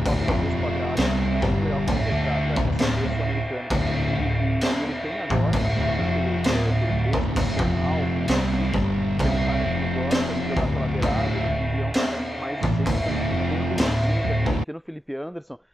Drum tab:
CC |x---x---x---x---|x---x---x---x---|x---x---x---x---|x---x---x---x---|
SD |----o-------o---|----o-------o---|----o-------o---|----o-------o---|
BD |oo----o-o--o----|o------oo------o|oo----o-o-----o-|o------oo------o|